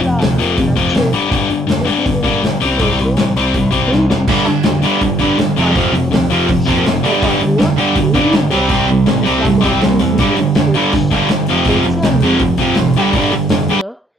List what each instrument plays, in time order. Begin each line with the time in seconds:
0.01 picked electric bass F1, distorted electric guitar F2 C3, open hi-hat
0.19 picked electric bass D2, distorted electric guitar F2 C3, snare, open hi-hat
0.38 picked electric bass F1, distorted electric guitar F2 C3 F3, open hi-hat
0.57 picked electric bass F1, distorted electric guitar F2 C3, kick, open hi-hat
0.76 picked electric bass F1, distorted electric guitar F2 C3 F3, kick, open hi-hat
0.93 picked electric bass F#1, distorted electric guitar F2 C3, snare, open hi-hat
1.13 picked electric bass G1, distorted electric guitar G2 D3 G3, open hi-hat
1.29 picked electric bass G1, distorted electric guitar G2 D3 G3, kick, open hi-hat
1.50 picked electric bass G1, distorted electric guitar G2 D3, open hi-hat
1.67 picked electric bass F1, distorted electric guitar G2 D3, snare, open hi-hat
1.85 picked electric bass G1, distorted electric guitar G2 D3 G3, open hi-hat
2.04 picked electric bass G1, distorted electric guitar G2 D3, kick, open hi-hat
2.23 picked electric bass G1, distorted electric guitar G2 D3 G3, kick, open hi-hat
2.43 picked electric bass G1, distorted electric guitar G2 D3, snare, open hi-hat
2.60 picked electric bass C2, distorted electric guitar C3 G3 C4, open hi-hat
2.79 picked electric bass C2, distorted electric guitar C3 G3 C4, kick, open hi-hat
2.99 picked electric bass C2, distorted electric guitar C3 G3, open hi-hat
3.17 picked electric bass A1, distorted electric guitar C3 G3, snare, open hi-hat
3.36 picked electric bass C2, distorted electric guitar C3 G3 C4, open hi-hat
3.54 picked electric bass C2, distorted electric guitar C3 G3, kick, open hi-hat
3.71 picked electric bass C2, distorted electric guitar C3 G3 C4, kick, open hi-hat
3.91 picked electric bass C2, distorted electric guitar C3 G3, snare
4.10 picked electric bass F1, distorted electric guitar C3 G3, snare
4.28 picked electric bass G1, distorted electric guitar G2 D3 G3, kick, open hi-hat, crash
4.46 picked electric bass G1, distorted electric guitar G2 D3, open hi-hat
4.63 distorted electric guitar G2 D3, snare, open hi-hat
4.67 picked electric bass F1
4.82 picked electric bass G1, distorted electric guitar G2 D3 G3, open hi-hat
5.01 picked electric bass G1, distorted electric guitar G2 D3, kick, open hi-hat
5.19 picked electric bass G1, distorted electric guitar G2 D3 G3, kick, open hi-hat
5.38 picked electric bass G1, distorted electric guitar G2 D3, snare, open hi-hat
5.56 picked electric bass F1, distorted electric guitar F2 C3 F3, open hi-hat
5.75 picked electric bass F1, distorted electric guitar F2 C3 F3, kick, open hi-hat
5.92 picked electric bass F1, distorted electric guitar F2 C3, open hi-hat
6.11 picked electric bass D2, distorted electric guitar F2 C3, snare, open hi-hat
6.30 picked electric bass F1, distorted electric guitar F2 C3 F3, open hi-hat
6.48 picked electric bass F1, distorted electric guitar F2 C3, kick, open hi-hat
6.66 picked electric bass F1, distorted electric guitar F2 C3 F3, kick, open hi-hat
6.85 picked electric bass F1, distorted electric guitar F2 C3, snare, open hi-hat
7.03 picked electric bass G1, distorted electric guitar G2 D3 G3, open hi-hat
7.22 picked electric bass G1, distorted electric guitar G2 D3 G3, kick, open hi-hat
7.40 picked electric bass G1, distorted electric guitar G2 D3, open hi-hat
7.59 picked electric bass F1, distorted electric guitar G2 D3, snare, open hi-hat
7.78 picked electric bass G1, distorted electric guitar G2 D3 G3, open hi-hat
7.96 picked electric bass G1, distorted electric guitar G2 D3, kick, open hi-hat
8.14 picked electric bass G1, distorted electric guitar G2 D3 G3, kick, open hi-hat
8.33 picked electric bass G1, distorted electric guitar G2 D3, snare, open hi-hat
8.50 picked electric bass C2, distorted electric guitar C3 G3 C4, open hi-hat
8.68 picked electric bass C2, distorted electric guitar C3 G3 C4, kick, open hi-hat
8.87 picked electric bass C2, distorted electric guitar C3 G3, open hi-hat
9.06 picked electric bass A1, distorted electric guitar C3 G3, snare, open hi-hat
9.23 distorted electric guitar C3 G3 C4, open hi-hat
9.28 picked electric bass C2
9.41 distorted electric guitar C3 G3, kick, open hi-hat
9.46 picked electric bass C2, overdriven electric guitar C3
9.61 picked electric bass C2, distorted electric guitar C3 G3 C4, kick, open hi-hat
9.80 picked electric bass C2, distorted electric guitar C3 G3, snare, open hi-hat
9.99 picked electric bass E2, distorted electric guitar C3 G3, open hi-hat
10.18 picked electric bass G1, distorted electric guitar G2 D3 G3, kick, open hi-hat
10.36 picked electric bass G1, distorted electric guitar G2 D3, open hi-hat
10.55 picked electric bass F1, distorted electric guitar G2 D3, snare, open hi-hat
10.73 picked electric bass G1, distorted electric guitar G2 D3 G3, open hi-hat
10.93 picked electric bass G1, distorted electric guitar G2 D3, kick, open hi-hat
11.11 picked electric bass G1, distorted electric guitar G2 D3 G3, kick, open hi-hat
11.29 picked electric bass G1, distorted electric guitar G2 D3, snare, open hi-hat
11.47 picked electric bass F1, distorted electric guitar F2 C3 F3, open hi-hat
11.65 picked electric bass F1, distorted electric guitar F2 C3 F3, kick, open hi-hat
11.83 picked electric bass F1, distorted electric guitar F2 C3, open hi-hat
12.02 picked electric bass D2, distorted electric guitar F2 C3, snare, open hi-hat
12.20 picked electric bass F1, distorted electric guitar F2 C3 F3, open hi-hat
12.39 picked electric bass F1, distorted electric guitar F2 C3, kick, open hi-hat
12.57 picked electric bass F1, distorted electric guitar F2 C3 F3, kick, open hi-hat
12.75 picked electric bass A1, distorted electric guitar F2 C3, snare, open hi-hat
12.94 picked electric bass G1, distorted electric guitar G2 D3 G3, open hi-hat
13.13 picked electric bass G1, distorted electric guitar G2 D3 G3, kick, open hi-hat
13.31 picked electric bass G1, distorted electric guitar G2 D3, open hi-hat
13.49 picked electric bass F1, distorted electric guitar G2 D3, snare, open hi-hat
13.68 picked electric bass G1, distorted electric guitar G2 D3 G3, open hi-hat